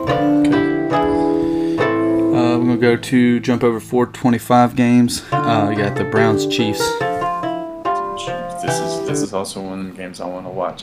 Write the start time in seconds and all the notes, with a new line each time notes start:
0.07 D3 F3 B3 D4
0.52 E4 G4
0.90 E2 E3 D4 G#4
0.94 E4
1.78 A2 E3 C4 A4
1.82 E4
5.32 D3 F4
5.75 C3 G4
5.96 A4
6.16 D3 G4
6.59 E3
6.80 A#4
7.00 F3 A4
7.21 F4
7.43 E4
7.85 G3 F4
8.27 F3
8.67 E3 E4 G4
9.08 D3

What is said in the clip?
Okay. Uh, we're gonna go to jump over four twenty-five games. Uh, you got the Browns Chiefs. This is this is also one of the games I want to watch.